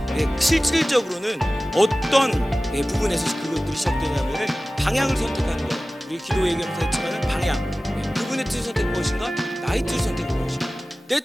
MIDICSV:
0, 0, Header, 1, 6, 480
1, 0, Start_track
1, 0, Tempo, 612245
1, 1109, Time_signature, 4, 2, 24, 8
1, 8759, End_track
2, 0, Start_track
2, 0, Title_t, "Clean electric guitar"
2, 0, Program_c, 0, 27
2, 0, Note_on_c, 0, 77, 82
2, 268, Note_off_c, 0, 77, 0
2, 1104, Note_on_c, 0, 81, 106
2, 1473, Note_off_c, 0, 81, 0
2, 1504, Note_on_c, 0, 81, 82
2, 1582, Note_off_c, 0, 81, 0
2, 1585, Note_on_c, 0, 79, 81
2, 1954, Note_off_c, 0, 79, 0
2, 1976, Note_on_c, 0, 77, 81
2, 2194, Note_off_c, 0, 77, 0
2, 3036, Note_on_c, 0, 82, 96
2, 3400, Note_off_c, 0, 82, 0
2, 3406, Note_on_c, 0, 79, 83
2, 4101, Note_off_c, 0, 79, 0
2, 4944, Note_on_c, 0, 80, 102
2, 5313, Note_off_c, 0, 80, 0
2, 5340, Note_on_c, 0, 80, 84
2, 5421, Note_off_c, 0, 80, 0
2, 5431, Note_on_c, 0, 79, 83
2, 5797, Note_off_c, 0, 79, 0
2, 5823, Note_on_c, 0, 77, 74
2, 6037, Note_off_c, 0, 77, 0
2, 6867, Note_on_c, 0, 69, 96
2, 7235, Note_off_c, 0, 69, 0
2, 7264, Note_on_c, 0, 65, 76
2, 7951, Note_off_c, 0, 65, 0
2, 8759, End_track
3, 0, Start_track
3, 0, Title_t, "Analog synth pad"
3, 0, Program_c, 1, 89
3, 0, Note_on_c, 1, 67, 79
3, 0, Note_on_c, 1, 72, 82
3, 0, Note_on_c, 1, 74, 75
3, 0, Note_on_c, 1, 82, 86
3, 1091, Note_off_c, 1, 72, 0
3, 1091, Note_off_c, 1, 82, 0
3, 1092, Note_off_c, 1, 74, 0
3, 1113, Note_on_c, 1, 69, 70
3, 1113, Note_on_c, 1, 81, 94
3, 1114, Note_on_c, 1, 77, 75
3, 2999, Note_off_c, 1, 67, 0
3, 3012, Note_off_c, 1, 69, 0
3, 3012, Note_off_c, 1, 81, 0
3, 3013, Note_off_c, 1, 77, 0
3, 3037, Note_on_c, 1, 60, 88
3, 3037, Note_on_c, 1, 74, 78
3, 3038, Note_on_c, 1, 72, 73
3, 3038, Note_on_c, 1, 82, 88
3, 4934, Note_off_c, 1, 60, 0
3, 4934, Note_off_c, 1, 72, 0
3, 4934, Note_off_c, 1, 74, 0
3, 4935, Note_off_c, 1, 82, 0
3, 4956, Note_on_c, 1, 75, 77
3, 4957, Note_on_c, 1, 65, 86
3, 4957, Note_on_c, 1, 72, 74
3, 4957, Note_on_c, 1, 77, 84
3, 6854, Note_off_c, 1, 65, 0
3, 6854, Note_off_c, 1, 72, 0
3, 6854, Note_off_c, 1, 75, 0
3, 6854, Note_off_c, 1, 77, 0
3, 8759, End_track
4, 0, Start_track
4, 0, Title_t, "String section"
4, 0, Program_c, 2, 48
4, 59, Note_on_c, 2, 48, 108
4, 61, Note_on_c, 2, 53, 99
4, 63, Note_on_c, 2, 55, 92
4, 66, Note_on_c, 2, 58, 97
4, 68, Note_on_c, 2, 62, 110
4, 819, Note_off_c, 2, 48, 0
4, 820, Note_off_c, 2, 53, 0
4, 821, Note_off_c, 2, 55, 0
4, 822, Note_off_c, 2, 58, 0
4, 823, Note_off_c, 2, 62, 0
4, 1103, Note_on_c, 2, 46, 97
4, 1106, Note_on_c, 2, 53, 93
4, 1108, Note_on_c, 2, 55, 93
4, 1110, Note_on_c, 2, 57, 92
4, 1112, Note_on_c, 2, 62, 105
4, 1332, Note_off_c, 2, 46, 0
4, 1334, Note_off_c, 2, 53, 0
4, 1334, Note_off_c, 2, 55, 0
4, 1335, Note_off_c, 2, 57, 0
4, 1337, Note_off_c, 2, 62, 0
4, 1344, Note_on_c, 2, 46, 98
4, 1346, Note_on_c, 2, 53, 86
4, 1348, Note_on_c, 2, 55, 87
4, 1350, Note_on_c, 2, 57, 96
4, 1353, Note_on_c, 2, 62, 105
4, 1572, Note_off_c, 2, 46, 0
4, 1573, Note_off_c, 2, 53, 0
4, 1574, Note_off_c, 2, 55, 0
4, 1575, Note_off_c, 2, 57, 0
4, 1577, Note_off_c, 2, 62, 0
4, 1587, Note_on_c, 2, 46, 99
4, 1589, Note_on_c, 2, 53, 97
4, 1591, Note_on_c, 2, 55, 93
4, 1593, Note_on_c, 2, 57, 97
4, 1595, Note_on_c, 2, 62, 110
4, 2265, Note_off_c, 2, 46, 0
4, 2266, Note_off_c, 2, 53, 0
4, 2267, Note_off_c, 2, 55, 0
4, 2268, Note_off_c, 2, 57, 0
4, 2269, Note_off_c, 2, 62, 0
4, 2299, Note_on_c, 2, 46, 95
4, 2300, Note_on_c, 2, 53, 95
4, 2303, Note_on_c, 2, 55, 93
4, 2305, Note_on_c, 2, 57, 87
4, 2307, Note_on_c, 2, 62, 113
4, 2981, Note_off_c, 2, 46, 0
4, 2982, Note_off_c, 2, 53, 0
4, 2983, Note_off_c, 2, 55, 0
4, 2984, Note_off_c, 2, 57, 0
4, 2985, Note_off_c, 2, 62, 0
4, 3028, Note_on_c, 2, 48, 103
4, 3030, Note_on_c, 2, 51, 87
4, 3032, Note_on_c, 2, 55, 92
4, 3034, Note_on_c, 2, 58, 90
4, 3037, Note_on_c, 2, 62, 109
4, 3706, Note_off_c, 2, 48, 0
4, 3707, Note_off_c, 2, 51, 0
4, 3708, Note_off_c, 2, 55, 0
4, 3709, Note_off_c, 2, 58, 0
4, 3710, Note_off_c, 2, 62, 0
4, 3901, Note_on_c, 2, 48, 95
4, 3903, Note_on_c, 2, 63, 100
4, 3905, Note_on_c, 2, 55, 94
4, 3908, Note_on_c, 2, 58, 95
4, 3909, Note_on_c, 2, 62, 121
4, 4660, Note_off_c, 2, 48, 0
4, 4661, Note_off_c, 2, 63, 0
4, 4662, Note_off_c, 2, 55, 0
4, 4663, Note_off_c, 2, 58, 0
4, 4664, Note_off_c, 2, 62, 0
4, 4941, Note_on_c, 2, 44, 95
4, 4943, Note_on_c, 2, 51, 88
4, 4945, Note_on_c, 2, 53, 85
4, 4947, Note_on_c, 2, 55, 95
4, 4949, Note_on_c, 2, 60, 107
4, 5171, Note_off_c, 2, 44, 0
4, 5172, Note_off_c, 2, 51, 0
4, 5173, Note_off_c, 2, 53, 0
4, 5174, Note_off_c, 2, 55, 0
4, 5175, Note_off_c, 2, 60, 0
4, 5179, Note_on_c, 2, 44, 95
4, 5181, Note_on_c, 2, 51, 91
4, 5183, Note_on_c, 2, 53, 92
4, 5186, Note_on_c, 2, 55, 95
4, 5187, Note_on_c, 2, 60, 107
4, 5410, Note_off_c, 2, 44, 0
4, 5411, Note_off_c, 2, 51, 0
4, 5412, Note_off_c, 2, 53, 0
4, 5413, Note_off_c, 2, 55, 0
4, 5414, Note_off_c, 2, 60, 0
4, 5439, Note_on_c, 2, 56, 109
4, 5441, Note_on_c, 2, 51, 100
4, 5443, Note_on_c, 2, 53, 94
4, 5445, Note_on_c, 2, 55, 95
4, 5447, Note_on_c, 2, 60, 112
4, 6111, Note_off_c, 2, 56, 0
4, 6112, Note_off_c, 2, 51, 0
4, 6113, Note_off_c, 2, 53, 0
4, 6114, Note_off_c, 2, 55, 0
4, 6115, Note_off_c, 2, 60, 0
4, 6151, Note_on_c, 2, 56, 94
4, 6153, Note_on_c, 2, 51, 84
4, 6155, Note_on_c, 2, 53, 85
4, 6157, Note_on_c, 2, 55, 87
4, 6160, Note_on_c, 2, 60, 101
4, 6827, Note_off_c, 2, 56, 0
4, 6828, Note_off_c, 2, 51, 0
4, 6829, Note_off_c, 2, 53, 0
4, 6830, Note_off_c, 2, 55, 0
4, 6831, Note_off_c, 2, 60, 0
4, 6861, Note_on_c, 2, 50, 97
4, 6863, Note_on_c, 2, 53, 88
4, 6865, Note_on_c, 2, 57, 87
4, 6867, Note_on_c, 2, 60, 89
4, 6870, Note_on_c, 2, 65, 108
4, 7542, Note_off_c, 2, 50, 0
4, 7543, Note_off_c, 2, 53, 0
4, 7544, Note_off_c, 2, 57, 0
4, 7545, Note_off_c, 2, 60, 0
4, 7547, Note_off_c, 2, 65, 0
4, 7730, Note_on_c, 2, 50, 94
4, 7732, Note_on_c, 2, 53, 101
4, 7734, Note_on_c, 2, 57, 95
4, 7737, Note_on_c, 2, 60, 90
4, 7738, Note_on_c, 2, 65, 105
4, 8495, Note_off_c, 2, 50, 0
4, 8496, Note_off_c, 2, 53, 0
4, 8496, Note_off_c, 2, 57, 0
4, 8498, Note_off_c, 2, 60, 0
4, 8499, Note_off_c, 2, 65, 0
4, 8759, End_track
5, 0, Start_track
5, 0, Title_t, "Analog synth bass"
5, 0, Program_c, 3, 38
5, 0, Note_on_c, 3, 36, 106
5, 357, Note_off_c, 3, 36, 0
5, 386, Note_on_c, 3, 38, 101
5, 605, Note_off_c, 3, 38, 0
5, 1110, Note_on_c, 3, 31, 108
5, 1327, Note_off_c, 3, 31, 0
5, 1829, Note_on_c, 3, 34, 93
5, 2278, Note_off_c, 3, 34, 0
5, 2306, Note_on_c, 3, 34, 95
5, 2525, Note_off_c, 3, 34, 0
5, 2791, Note_on_c, 3, 31, 100
5, 2926, Note_off_c, 3, 31, 0
5, 3029, Note_on_c, 3, 36, 119
5, 3247, Note_off_c, 3, 36, 0
5, 3748, Note_on_c, 3, 38, 102
5, 4197, Note_off_c, 3, 38, 0
5, 4226, Note_on_c, 3, 39, 94
5, 4445, Note_off_c, 3, 39, 0
5, 4948, Note_on_c, 3, 29, 106
5, 5167, Note_off_c, 3, 29, 0
5, 5668, Note_on_c, 3, 31, 99
5, 6117, Note_off_c, 3, 31, 0
5, 6150, Note_on_c, 3, 31, 93
5, 6368, Note_off_c, 3, 31, 0
5, 6630, Note_on_c, 3, 29, 93
5, 6766, Note_off_c, 3, 29, 0
5, 6870, Note_on_c, 3, 34, 112
5, 7087, Note_off_c, 3, 34, 0
5, 7588, Note_on_c, 3, 33, 92
5, 8038, Note_off_c, 3, 33, 0
5, 8067, Note_on_c, 3, 36, 94
5, 8286, Note_off_c, 3, 36, 0
5, 8759, End_track
6, 0, Start_track
6, 0, Title_t, "Drums"
6, 62, Note_on_c, 9, 42, 56
6, 140, Note_off_c, 9, 42, 0
6, 150, Note_on_c, 9, 42, 102
6, 155, Note_on_c, 9, 36, 99
6, 228, Note_off_c, 9, 42, 0
6, 233, Note_off_c, 9, 36, 0
6, 296, Note_on_c, 9, 42, 55
6, 374, Note_off_c, 9, 42, 0
6, 385, Note_on_c, 9, 36, 94
6, 393, Note_on_c, 9, 42, 76
6, 463, Note_off_c, 9, 36, 0
6, 471, Note_off_c, 9, 42, 0
6, 540, Note_on_c, 9, 42, 53
6, 618, Note_off_c, 9, 42, 0
6, 633, Note_on_c, 9, 42, 100
6, 637, Note_on_c, 9, 38, 122
6, 644, Note_on_c, 9, 39, 94
6, 711, Note_off_c, 9, 42, 0
6, 715, Note_off_c, 9, 38, 0
6, 723, Note_off_c, 9, 39, 0
6, 779, Note_on_c, 9, 42, 56
6, 857, Note_off_c, 9, 42, 0
6, 872, Note_on_c, 9, 42, 77
6, 951, Note_off_c, 9, 42, 0
6, 1017, Note_on_c, 9, 42, 53
6, 1095, Note_off_c, 9, 42, 0
6, 1108, Note_on_c, 9, 36, 123
6, 1109, Note_on_c, 9, 42, 92
6, 1187, Note_off_c, 9, 36, 0
6, 1188, Note_off_c, 9, 42, 0
6, 1255, Note_on_c, 9, 42, 59
6, 1333, Note_off_c, 9, 42, 0
6, 1354, Note_on_c, 9, 42, 85
6, 1432, Note_off_c, 9, 42, 0
6, 1495, Note_on_c, 9, 42, 54
6, 1500, Note_on_c, 9, 36, 89
6, 1573, Note_off_c, 9, 42, 0
6, 1578, Note_off_c, 9, 36, 0
6, 1586, Note_on_c, 9, 42, 87
6, 1598, Note_on_c, 9, 38, 122
6, 1605, Note_on_c, 9, 39, 99
6, 1665, Note_off_c, 9, 42, 0
6, 1677, Note_off_c, 9, 38, 0
6, 1684, Note_off_c, 9, 39, 0
6, 1733, Note_on_c, 9, 42, 54
6, 1812, Note_off_c, 9, 42, 0
6, 1825, Note_on_c, 9, 42, 81
6, 1828, Note_on_c, 9, 36, 100
6, 1903, Note_off_c, 9, 42, 0
6, 1906, Note_off_c, 9, 36, 0
6, 1980, Note_on_c, 9, 36, 96
6, 1983, Note_on_c, 9, 42, 58
6, 2058, Note_off_c, 9, 36, 0
6, 2061, Note_off_c, 9, 42, 0
6, 2071, Note_on_c, 9, 42, 104
6, 2149, Note_off_c, 9, 42, 0
6, 2216, Note_on_c, 9, 42, 55
6, 2295, Note_off_c, 9, 42, 0
6, 2305, Note_on_c, 9, 36, 98
6, 2314, Note_on_c, 9, 42, 79
6, 2384, Note_off_c, 9, 36, 0
6, 2392, Note_off_c, 9, 42, 0
6, 2461, Note_on_c, 9, 42, 54
6, 2539, Note_off_c, 9, 42, 0
6, 2553, Note_on_c, 9, 42, 97
6, 2558, Note_on_c, 9, 38, 116
6, 2565, Note_on_c, 9, 39, 94
6, 2632, Note_off_c, 9, 42, 0
6, 2636, Note_off_c, 9, 38, 0
6, 2643, Note_off_c, 9, 39, 0
6, 2700, Note_on_c, 9, 42, 58
6, 2778, Note_off_c, 9, 42, 0
6, 2792, Note_on_c, 9, 42, 74
6, 2870, Note_off_c, 9, 42, 0
6, 2936, Note_on_c, 9, 42, 52
6, 3015, Note_off_c, 9, 42, 0
6, 3028, Note_on_c, 9, 36, 119
6, 3030, Note_on_c, 9, 42, 93
6, 3106, Note_off_c, 9, 36, 0
6, 3108, Note_off_c, 9, 42, 0
6, 3175, Note_on_c, 9, 42, 60
6, 3253, Note_off_c, 9, 42, 0
6, 3264, Note_on_c, 9, 36, 94
6, 3274, Note_on_c, 9, 42, 85
6, 3342, Note_off_c, 9, 36, 0
6, 3352, Note_off_c, 9, 42, 0
6, 3414, Note_on_c, 9, 42, 56
6, 3492, Note_off_c, 9, 42, 0
6, 3507, Note_on_c, 9, 42, 85
6, 3519, Note_on_c, 9, 38, 125
6, 3526, Note_on_c, 9, 39, 99
6, 3585, Note_off_c, 9, 42, 0
6, 3597, Note_off_c, 9, 38, 0
6, 3604, Note_off_c, 9, 39, 0
6, 3654, Note_on_c, 9, 42, 53
6, 3732, Note_off_c, 9, 42, 0
6, 3744, Note_on_c, 9, 42, 81
6, 3747, Note_on_c, 9, 36, 97
6, 3822, Note_off_c, 9, 42, 0
6, 3826, Note_off_c, 9, 36, 0
6, 3902, Note_on_c, 9, 42, 58
6, 3981, Note_off_c, 9, 42, 0
6, 3990, Note_on_c, 9, 42, 102
6, 3995, Note_on_c, 9, 36, 99
6, 4069, Note_off_c, 9, 42, 0
6, 4073, Note_off_c, 9, 36, 0
6, 4135, Note_on_c, 9, 42, 55
6, 4214, Note_off_c, 9, 42, 0
6, 4225, Note_on_c, 9, 36, 95
6, 4232, Note_on_c, 9, 42, 75
6, 4303, Note_off_c, 9, 36, 0
6, 4310, Note_off_c, 9, 42, 0
6, 4379, Note_on_c, 9, 42, 54
6, 4457, Note_off_c, 9, 42, 0
6, 4471, Note_on_c, 9, 42, 96
6, 4476, Note_on_c, 9, 38, 120
6, 4483, Note_on_c, 9, 39, 94
6, 4550, Note_off_c, 9, 42, 0
6, 4554, Note_off_c, 9, 38, 0
6, 4561, Note_off_c, 9, 39, 0
6, 4618, Note_on_c, 9, 42, 56
6, 4697, Note_off_c, 9, 42, 0
6, 4711, Note_on_c, 9, 42, 77
6, 4789, Note_off_c, 9, 42, 0
6, 4856, Note_on_c, 9, 42, 53
6, 4934, Note_off_c, 9, 42, 0
6, 4948, Note_on_c, 9, 36, 122
6, 4949, Note_on_c, 9, 42, 93
6, 5026, Note_off_c, 9, 36, 0
6, 5027, Note_off_c, 9, 42, 0
6, 5094, Note_on_c, 9, 42, 58
6, 5172, Note_off_c, 9, 42, 0
6, 5193, Note_on_c, 9, 42, 86
6, 5271, Note_off_c, 9, 42, 0
6, 5333, Note_on_c, 9, 42, 56
6, 5339, Note_on_c, 9, 36, 95
6, 5412, Note_off_c, 9, 42, 0
6, 5418, Note_off_c, 9, 36, 0
6, 5426, Note_on_c, 9, 42, 88
6, 5438, Note_on_c, 9, 38, 122
6, 5445, Note_on_c, 9, 39, 99
6, 5504, Note_off_c, 9, 42, 0
6, 5516, Note_off_c, 9, 38, 0
6, 5523, Note_off_c, 9, 39, 0
6, 5574, Note_on_c, 9, 42, 53
6, 5652, Note_off_c, 9, 42, 0
6, 5664, Note_on_c, 9, 42, 80
6, 5667, Note_on_c, 9, 36, 102
6, 5743, Note_off_c, 9, 42, 0
6, 5746, Note_off_c, 9, 36, 0
6, 5820, Note_on_c, 9, 36, 101
6, 5823, Note_on_c, 9, 42, 56
6, 5898, Note_off_c, 9, 36, 0
6, 5901, Note_off_c, 9, 42, 0
6, 5911, Note_on_c, 9, 42, 100
6, 5990, Note_off_c, 9, 42, 0
6, 6057, Note_on_c, 9, 42, 55
6, 6136, Note_off_c, 9, 42, 0
6, 6154, Note_on_c, 9, 42, 77
6, 6233, Note_off_c, 9, 42, 0
6, 6300, Note_on_c, 9, 42, 52
6, 6378, Note_off_c, 9, 42, 0
6, 6393, Note_on_c, 9, 42, 97
6, 6398, Note_on_c, 9, 38, 117
6, 6405, Note_on_c, 9, 39, 94
6, 6472, Note_off_c, 9, 42, 0
6, 6476, Note_off_c, 9, 38, 0
6, 6483, Note_off_c, 9, 39, 0
6, 6540, Note_on_c, 9, 42, 55
6, 6618, Note_off_c, 9, 42, 0
6, 6633, Note_on_c, 9, 42, 73
6, 6711, Note_off_c, 9, 42, 0
6, 6778, Note_on_c, 9, 42, 53
6, 6856, Note_off_c, 9, 42, 0
6, 6868, Note_on_c, 9, 36, 114
6, 6871, Note_on_c, 9, 42, 87
6, 6947, Note_off_c, 9, 36, 0
6, 6949, Note_off_c, 9, 42, 0
6, 7015, Note_on_c, 9, 42, 57
6, 7093, Note_off_c, 9, 42, 0
6, 7104, Note_on_c, 9, 36, 91
6, 7114, Note_on_c, 9, 42, 85
6, 7183, Note_off_c, 9, 36, 0
6, 7192, Note_off_c, 9, 42, 0
6, 7254, Note_on_c, 9, 42, 54
6, 7332, Note_off_c, 9, 42, 0
6, 7345, Note_on_c, 9, 42, 83
6, 7357, Note_on_c, 9, 38, 120
6, 7365, Note_on_c, 9, 39, 95
6, 7424, Note_off_c, 9, 42, 0
6, 7436, Note_off_c, 9, 38, 0
6, 7443, Note_off_c, 9, 39, 0
6, 7494, Note_on_c, 9, 42, 52
6, 7572, Note_off_c, 9, 42, 0
6, 7585, Note_on_c, 9, 42, 75
6, 7588, Note_on_c, 9, 36, 98
6, 7663, Note_off_c, 9, 42, 0
6, 7666, Note_off_c, 9, 36, 0
6, 7743, Note_on_c, 9, 42, 54
6, 7822, Note_off_c, 9, 42, 0
6, 7831, Note_on_c, 9, 42, 99
6, 7836, Note_on_c, 9, 36, 99
6, 7910, Note_off_c, 9, 42, 0
6, 7914, Note_off_c, 9, 36, 0
6, 7977, Note_on_c, 9, 42, 52
6, 8055, Note_off_c, 9, 42, 0
6, 8066, Note_on_c, 9, 36, 94
6, 8074, Note_on_c, 9, 42, 71
6, 8144, Note_off_c, 9, 36, 0
6, 8153, Note_off_c, 9, 42, 0
6, 8221, Note_on_c, 9, 42, 50
6, 8300, Note_off_c, 9, 42, 0
6, 8313, Note_on_c, 9, 42, 95
6, 8318, Note_on_c, 9, 38, 113
6, 8325, Note_on_c, 9, 39, 95
6, 8392, Note_off_c, 9, 42, 0
6, 8396, Note_off_c, 9, 38, 0
6, 8403, Note_off_c, 9, 39, 0
6, 8460, Note_on_c, 9, 42, 54
6, 8538, Note_off_c, 9, 42, 0
6, 8552, Note_on_c, 9, 42, 75
6, 8630, Note_off_c, 9, 42, 0
6, 8697, Note_on_c, 9, 42, 50
6, 8759, Note_off_c, 9, 42, 0
6, 8759, End_track
0, 0, End_of_file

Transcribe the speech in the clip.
예, 실질적으로는 어떤 예, 부분에서 그것들이 시작되냐면은 방향을 선택하는 거예요. 우리 기도 얘기하면서 했지만은 방향, 예, 그분의 뜻을 선택할 것인가, 나의 뜻을 선택할 것인가. 내